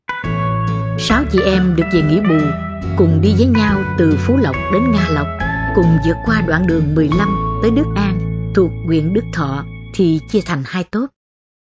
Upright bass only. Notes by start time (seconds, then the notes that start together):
0.24 A1
1.10 D2
1.96 E2
2.81 F#2
3.68 F#2
4.54 E2
5.40 A1
6.26 E1
7.12 A1